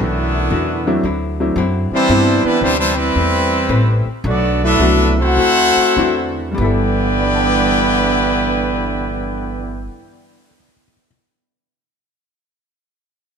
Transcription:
0.00 0.49 B1 medium
0.00 1.00 F#2 medium
0.00 1.00 A2 medium
0.00 0.35 B2 soft
0.00 1.00 E3 medium
0.00 0.36 A3 soft
0.00 1.01 A3 medium
0.00 1.01 B3 medium
0.00 0.36 D4 medium
0.00 1.01 D4 medium
0.00 1.01 E4 medium
0.00 0.36 F#4 medium
0.50 1.02 E2 loud
0.50 0.88 B2 medium
0.50 0.88 A3 medium
0.50 0.89 D4 medium
0.50 0.89 F#4 medium
0.87 1.02 F#3 medium
0.87 1.02 A3 medium
0.87 1.02 C4 medium
0.87 1.02 D4 medium
0.87 1.02 E4 medium
1.03 1.55 D2 medium
1.03 1.41 D3 medium
1.03 1.41 F#3 medium
1.03 1.41 C4 medium
1.03 1.42 E4 medium
1.40 1.55 F#3 medium
1.40 1.55 A3 medium
1.40 1.55 C4 medium
1.40 1.55 D4 medium
1.40 1.56 E4 medium
1.56 1.89 F#2 loud
1.56 1.94 D3 medium
1.56 1.94 F#3 medium
1.56 1.94 C4 medium
1.56 1.94 E4 medium
1.91 2.41 E3 loud
1.91 2.41 G3 medium
1.91 2.42 G3 medium
1.91 2.41 C4 loud
1.91 2.43 D4 medium
1.91 2.42 E4 loud
1.91 2.42 C5 loud
1.91 muted upright bass stroke soft
2.09 2.42 G2 medium
2.09 2.46 C3 medium
2.09 2.47 E3 soft
2.09 2.90 G3 medium
2.09 2.91 B3 medium
2.09 2.47 B3 medium
2.09 2.91 C4 medium
2.09 2.91 D4 medium
2.09 2.47 D4 medium
2.09 2.91 E4 medium
2.42 2.60 E3 medium
2.42 2.59 G3 medium
2.42 2.61 G3 medium
2.42 2.61 B3 medium
2.42 2.60 D4 medium
2.42 2.60 E4 medium
2.42 2.62 B4 loud
2.42 muted upright bass stroke soft
2.61 3.13 D2 loud
2.61 2.99 C3 medium
2.61 2.77 E3 medium
2.61 3.00 E3 medium
2.61 2.77 G3 loud
2.61 2.78 G3 loud
2.61 3.00 B3 medium
2.61 2.77 C4 loud
2.61 2.78 D4 loud
2.61 3.00 D4 medium
2.61 2.79 E4 loud
2.61 2.78 C5 loud
2.78 2.94 E3 medium
2.78 2.94 G3 medium
2.78 2.94 C4 medium
2.78 2.96 D4 medium
2.78 2.95 E4 medium
2.78 2.96 C5 loud
2.95 4.05 E3 medium
2.95 4.05 G3 medium
2.95 4.05 C4 medium
2.95 4.05 E4 medium
2.95 4.05 B4 loud
3.15 3.68 E2 medium
3.15 3.54 A3 soft
3.15 3.54 C4 medium
3.15 3.55 G4 medium
3.15 3.55 B4 medium
3.69 4.03 A1 loud
3.69 4.08 A3 medium
3.69 4.08 C4 medium
3.69 4.08 G4 medium
3.69 4.08 B4 medium
4.06 muted upright bass stroke soft
4.24 4.78 B1 loud
4.24 4.64 B2 medium
4.24 4.60 F#3 medium
4.24 4.64 A3 medium
4.24 4.60 A3 medium
4.24 4.64 D4 medium
4.24 4.60 D4 medium
4.24 4.65 F#4 medium
4.28 4.61 B3 medium
4.28 4.61 F#4 medium
4.28 4.61 A4 medium
4.28 4.61 D5 medium
4.64 5.16 F#3 medium
4.64 5.16 A3 loud
4.64 5.17 D4 medium
4.64 5.16 E4 medium
4.64 5.17 A4 medium
4.64 5.16 B4 medium
4.64 5.16 E5 loud
4.79 5.35 C2 loud
4.79 5.20 B2 medium
4.79 5.15 F#3 medium
4.79 5.20 A3 medium
4.79 5.15 A3 medium
4.79 5.15 B3 medium
4.79 5.21 D4 medium
4.79 5.15 D4 medium
4.79 5.21 F#4 medium
4.79 5.15 F#4 medium
5.18 6.37 A3 medium
5.18 6.37 C4 medium
5.18 6.39 E4 loud
5.18 6.37 F#4 medium
5.18 6.39 A4 loud
5.18 6.39 C5 medium
5.18 6.39 F#5 loud
5.36 5.74 D2 medium
5.36 5.79 D3 soft
5.36 5.79 C4 medium
5.36 5.79 E4 medium
5.36 5.80 F#4 medium
5.77 muted upright bass stroke soft
5.97 6.56 E2 loud
5.97 6.39 D3 medium
5.97 6.58 E3 medium
5.97 6.58 A3 medium
5.97 6.58 C4 medium
5.97 6.40 C4 medium
5.97 6.58 D4 medium
5.97 6.40 E4 medium
5.97 6.58 F#4 medium
5.97 6.40 F#4 medium
6.51 9.84 G2 medium
6.51 10.04 G3 medium
6.51 9.88 G3 medium
6.57 9.87 G1 loud
6.57 9.86 G2 loud
6.57 9.87 D3 medium
6.57 9.86 E3 medium
6.57 9.91 B3 medium
6.57 9.87 B3 loud
6.57 10.09 B3 medium
6.57 9.88 E4 medium
6.57 9.94 E4 medium
6.57 9.88 B4 medium
6.57 9.88 D5 medium
6.57 9.88 G5 loud
6.62 10.12 E4 medium
6.62 9.97 A4 medium
6.62 10.15 A4 medium
7.19 10.48 D5 soft
7.27 10.56 F#5 soft
7.35 10.64 A5 soft
7.44 10.73 D6 soft
7.54 10.83 F#6 soft
7.65 10.94 A6 soft
7.77 11.06 D7 soft

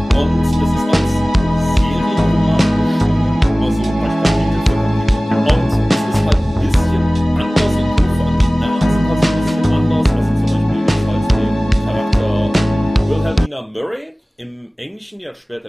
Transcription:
0.00 0.10 G#3 medium
0.00 0.11 C#4 medium
0.00 0.11 E4 medium
0.00 13.34 G#5 medium
0.10 0.77 E1 loud
0.10 0.75 E3 medium
0.10 6.71 E3 medium
0.10 0.75 G#3 medium
0.10 0.75 B3 loud
0.10 0.74 D#4 medium
0.10 3.40 D#5 medium
0.10 3.39 B5 medium
0.10 kick loud
0.10 closed hi-hat medium
0.53 closed hi-hat medium
0.75 1.34 G#3 soft
0.75 1.35 B3 medium
0.75 1.35 D#4 medium
0.93 1.27 F#1 loud
0.93 snare loud
0.93 clap medium
0.93 closed hi-hat medium
1.34 2.01 E1 medium
1.34 1.99 E3 medium
1.34 1.99 G#3 medium
1.34 1.99 B3 medium
1.34 1.98 D#4 medium
1.34 kick medium
1.34 closed hi-hat medium
1.77 kick medium
1.77 closed hi-hat medium
1.99 2.17 G#3 soft
1.99 2.18 B3 medium
1.99 2.18 D#4 medium
2.17 2.84 G#1 medium
2.17 2.58 E3 medium
2.17 2.58 G#3 medium
2.17 2.59 B3 medium
2.17 2.60 D#4 medium
2.17 closed hi-hat medium
2.59 6.09 E3 medium
2.59 3.42 G#3 medium
2.59 3.42 B3 medium
2.59 3.43 D#4 medium
2.59 snare loud
2.59 clap medium
2.59 closed hi-hat loud
3.00 3.34 G#1 loud
3.00 closed hi-hat medium
3.42 4.09 A1 loud
3.42 4.06 A2 medium
3.42 4.07 G#3 medium
3.42 4.06 C#4 medium
3.42 4.04 E4 loud
3.42 6.71 C#5 medium
3.42 6.71 A5 medium
3.42 kick loud
3.42 closed hi-hat medium
3.84 closed hi-hat medium
4.06 4.66 G#3 soft
4.06 4.66 C#4 medium
4.06 4.66 E4 medium
4.25 4.58 G#1 loud
4.25 snare loud
4.25 clap medium
4.25 closed hi-hat medium
4.66 5.00 A1 medium
4.66 5.30 A2 medium
4.66 5.31 G#3 medium
4.66 5.31 C#4 medium
4.66 5.29 E4 medium
4.66 kick loud
4.66 closed hi-hat medium
5.08 kick medium
5.08 closed hi-hat medium
5.30 5.46 A2 medium
5.30 5.49 G#3 soft
5.30 5.50 C#4 medium
5.30 5.49 E4 medium
5.49 5.68 B1 loud
5.49 5.90 A2 medium
5.49 5.91 G#3 medium
5.49 5.91 C#4 medium
5.49 5.92 E4 medium
5.49 kick loud
5.49 closed hi-hat medium
5.72 5.87 A1 medium
5.90 6.74 A2 medium
5.90 6.74 G#3 medium
5.90 6.74 C#4 medium
5.90 6.75 E4 medium
5.90 snare loud
5.90 clap medium
5.90 closed hi-hat medium
6.14 6.29 G#1 medium
6.14 snare soft
6.32 6.51 E1 medium
6.32 kick loud
6.32 open hi-hat soft
6.56 6.71 F#1 medium
6.74 7.40 E1 loud
6.74 7.38 E3 medium
6.74 7.38 G#3 medium
6.74 13.46 B3 medium
6.74 7.38 B3 medium
6.74 7.36 D#4 medium
6.74 10.03 D#5 medium
6.74 10.03 B5 medium
6.74 kick loud
6.74 closed hi-hat medium
7.15 closed hi-hat medium
7.37 7.97 G#3 soft
7.37 7.99 B3 soft
7.37 7.98 D#4 medium
7.56 7.90 F#1 medium
7.56 snare loud
7.56 clap medium
7.56 closed hi-hat loud
7.97 8.65 E1 medium
7.97 8.62 E3 medium
7.97 8.63 G#3 medium
7.97 8.62 B3 medium
7.97 8.61 D#4 medium
7.97 kick medium
7.97 closed hi-hat medium
8.40 kick medium
8.40 closed hi-hat medium
8.62 8.80 G#3 soft
8.62 8.81 B3 medium
8.62 8.81 D#4 medium
8.81 9.48 G#1 medium
8.81 9.21 E3 medium
8.81 9.22 G#3 medium
8.81 9.23 B3 medium
8.81 9.23 D#4 medium
8.81 closed hi-hat medium
9.22 12.72 E3 medium
9.22 10.05 G#3 medium
9.22 10.06 B3 medium
9.22 10.06 D#4 medium
9.22 snare loud
9.22 clap medium
9.22 closed hi-hat medium
9.46 snare soft
9.64 9.97 G#1 loud
9.64 closed hi-hat medium
10.05 10.72 A1 loud
10.05 10.70 A2 medium
10.05 10.70 G#3 medium
10.05 10.69 C#4 medium
10.05 10.68 E4 medium
10.05 13.35 C#5 medium
10.05 13.35 A5 medium
10.05 kick loud
10.05 closed hi-hat medium
10.47 closed hi-hat medium
10.69 11.29 G#3 soft
10.69 11.30 C#4 medium
10.69 11.30 E4 medium
10.88 11.22 G#1 loud
10.88 snare loud
10.88 clap medium
10.88 closed hi-hat medium
11.29 11.97 A1 loud
11.29 11.94 A2 medium
11.29 11.94 G#3 medium
11.29 11.94 C#4 medium
11.29 11.92 E4 medium
11.29 kick loud
11.29 closed hi-hat medium
11.72 kick medium
11.72 closed hi-hat medium
11.94 12.12 G#3 soft
11.94 12.13 C#4 soft
11.94 12.13 E4 medium
12.13 12.46 G#1 medium
12.13 12.54 G#3 medium
12.13 12.55 C#4 medium
12.13 12.55 E4 medium
12.13 kick medium
12.13 closed hi-hat medium
12.55 12.88 A1 loud
12.55 13.37 G#3 medium
12.55 13.38 C#4 medium
12.55 13.38 E4 medium
12.55 snare loud
12.55 clap medium
12.55 closed hi-hat medium
12.96 13.29 G#1 medium
12.96 kick loud
12.96 open hi-hat medium
13.37 13.46 E1 loud
13.37 13.46 E3 medium
13.37 13.46 G#3 medium
13.37 13.46 B3 loud
13.37 13.46 D#4 loud
13.37 13.46 D#5 medium
13.37 13.46 G#5 medium
13.37 13.46 B5 medium
13.37 kick loud
13.37 closed hi-hat medium

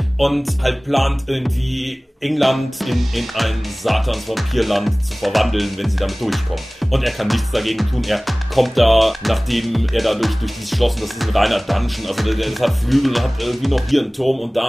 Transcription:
0.48 kick loud
0.97 kick loud
1.45 kick loud
2.43 snare loud
2.81 snare medium
2.92 kick loud
2.92 closed hi-hat medium
2.92 crash loud
3.05 closed hi-hat soft
3.16 open hi-hat loud
3.29 finger snap medium
3.29 closed hi-hat medium
3.40 kick loud
3.40 clap loud
3.40 closed hi-hat medium
3.54 closed hi-hat soft
3.64 open hi-hat loud
3.78 closed hi-hat medium
3.89 kick loud
3.89 clap medium
3.89 closed hi-hat medium
4.02 closed hi-hat soft
4.14 open hi-hat loud
4.27 closed hi-hat medium
4.38 kick loud
4.38 clap loud
4.38 closed hi-hat medium
4.51 finger snap medium
4.51 closed hi-hat soft
4.62 open hi-hat loud
4.76 finger snap medium
4.76 closed hi-hat medium
4.87 kick loud
4.87 closed hi-hat medium
5.00 closed hi-hat soft
5.11 open hi-hat loud
5.25 finger snap medium
5.25 closed hi-hat medium
5.35 kick loud
5.35 clap loud
5.35 closed hi-hat medium
5.49 closed hi-hat soft
5.60 open hi-hat loud
5.74 closed hi-hat medium
5.84 kick loud
5.84 closed hi-hat medium
5.98 finger snap medium
5.98 closed hi-hat soft
6.09 open hi-hat loud
6.22 closed hi-hat medium
6.33 kick loud
6.33 clap loud
6.33 closed hi-hat medium
6.47 closed hi-hat soft
6.57 open hi-hat loud
6.71 closed hi-hat medium
6.82 kick loud
6.82 closed hi-hat soft
6.95 closed hi-hat soft
7.06 open hi-hat loud
7.20 finger snap medium
7.20 closed hi-hat medium
7.31 kick loud
7.31 clap loud
7.31 closed hi-hat medium
7.44 closed hi-hat soft
7.55 open hi-hat loud
7.69 closed hi-hat medium
7.79 kick loud
7.79 clap medium
7.79 closed hi-hat medium
7.93 closed hi-hat soft
8.04 open hi-hat loud
8.17 closed hi-hat medium
8.28 kick loud
8.28 clap loud
8.28 closed hi-hat medium
8.41 finger snap medium
8.41 closed hi-hat soft
8.52 open hi-hat loud
8.66 finger snap medium
8.66 closed hi-hat medium
8.77 kick loud
8.77 closed hi-hat soft
8.90 closed hi-hat soft
9.01 open hi-hat loud
9.15 finger snap medium
9.15 closed hi-hat medium
9.25 kick loud
9.25 clap loud
9.25 closed hi-hat soft
9.39 closed hi-hat soft
9.50 open hi-hat loud
9.64 closed hi-hat medium
9.75 kick loud
9.75 closed hi-hat medium
9.89 finger snap medium
9.89 closed hi-hat soft
9.99 open hi-hat loud
10.13 closed hi-hat soft
10.23 kick loud
10.23 clap loud
10.23 closed hi-hat medium
10.37 closed hi-hat soft
10.48 open hi-hat loud
10.62 closed hi-hat medium
10.72 kick loud
10.72 closed hi-hat soft
10.72 ride medium
10.86 closed hi-hat soft
10.97 open hi-hat loud
11.11 finger snap medium
11.11 closed hi-hat medium
11.21 kick loud
11.21 clap loud
11.21 closed hi-hat medium
11.21 ride medium
11.35 closed hi-hat soft
11.46 open hi-hat loud
11.59 closed hi-hat medium
11.70 kick loud
11.70 clap medium
11.70 closed hi-hat medium
11.70 ride medium
11.83 closed hi-hat soft
11.94 open hi-hat loud
12.08 closed hi-hat medium
12.18 kick loud
12.18 clap loud
12.18 closed hi-hat medium
12.18 ride medium
12.32 finger snap medium
12.32 closed hi-hat soft
12.43 open hi-hat loud
12.56 finger snap medium
12.56 closed hi-hat medium
12.67 kick loud
12.67 closed hi-hat medium
12.67 ride medium
12.81 closed hi-hat soft
12.92 open hi-hat loud
13.05 finger snap medium
13.05 closed hi-hat medium
13.16 kick loud
13.16 clap loud
13.16 closed hi-hat medium
13.16 ride medium
13.29 closed hi-hat soft
13.40 open hi-hat loud
13.53 closed hi-hat medium
13.65 kick loud
13.65 closed hi-hat medium
13.65 ride medium
13.78 finger snap medium
13.78 closed hi-hat soft

